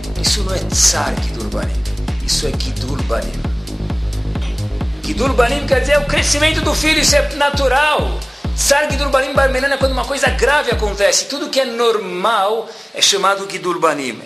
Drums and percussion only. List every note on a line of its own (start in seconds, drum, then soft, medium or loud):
0.03 open hi-hat loud
0.03 shaker medium
0.15 snare soft
0.15 closed hi-hat medium
0.26 kick loud
0.26 snare loud
0.26 closed hi-hat medium
0.26 shaker medium
0.38 closed hi-hat medium
0.49 open hi-hat loud
0.49 shaker medium
0.61 closed hi-hat medium
0.72 kick loud
0.72 closed hi-hat medium
0.72 shaker medium
0.84 snare soft
0.84 closed hi-hat medium
0.94 snare soft
0.94 open hi-hat medium
0.94 open hi-hat loud
1.06 closed hi-hat medium
1.17 kick loud
1.17 snare loud
1.17 closed hi-hat medium
1.17 shaker medium
1.29 closed hi-hat medium
1.40 open hi-hat loud
1.40 shaker medium
1.52 closed hi-hat medium
1.63 kick loud
1.63 closed hi-hat medium
1.63 shaker medium
1.75 closed hi-hat medium
1.85 snare medium
1.85 open hi-hat loud
1.85 shaker medium
1.97 closed hi-hat soft
2.08 kick loud
2.08 snare loud
2.08 closed hi-hat medium
2.08 shaker medium
2.20 closed hi-hat medium
2.31 open hi-hat loud
2.31 shaker medium
2.43 closed hi-hat soft
2.53 kick loud
2.53 closed hi-hat medium
2.53 shaker medium
2.66 closed hi-hat medium
2.76 open hi-hat loud
2.76 shaker medium
2.88 closed hi-hat medium
2.99 kick loud
2.99 snare loud
2.99 closed hi-hat medium
2.99 shaker medium
3.11 closed hi-hat soft
3.22 open hi-hat loud
3.22 shaker medium
3.34 closed hi-hat medium
3.44 kick loud
3.67 open hi-hat loud
3.90 kick loud
4.13 open hi-hat loud
4.35 kick loud
4.58 open hi-hat loud
4.81 kick loud
5.04 open hi-hat medium
5.26 kick loud
5.49 open hi-hat loud
5.72 kick loud
5.94 open hi-hat loud
6.17 kick loud
6.40 open hi-hat loud
6.63 kick loud
6.85 open hi-hat medium
7.08 kick loud
7.31 open hi-hat loud
7.54 kick loud
7.76 open hi-hat medium
7.99 kick loud
8.22 open hi-hat loud
8.44 kick loud
8.67 open hi-hat medium
8.90 kick loud
9.13 open hi-hat loud
9.35 kick loud
9.58 open hi-hat medium
9.81 kick loud
10.04 open hi-hat loud
10.26 kick loud
10.49 open hi-hat medium
10.72 kick loud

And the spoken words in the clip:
Isso não é Tsar Gidul Banim, isso é Gidul Banim. Gidul Banim quer dizer o crescimento do filho, isso é natural. Tsar Gidul Banim Barmenan é quando uma coisa grave acontece. Tudo que é normal é chamado Gidul Banim.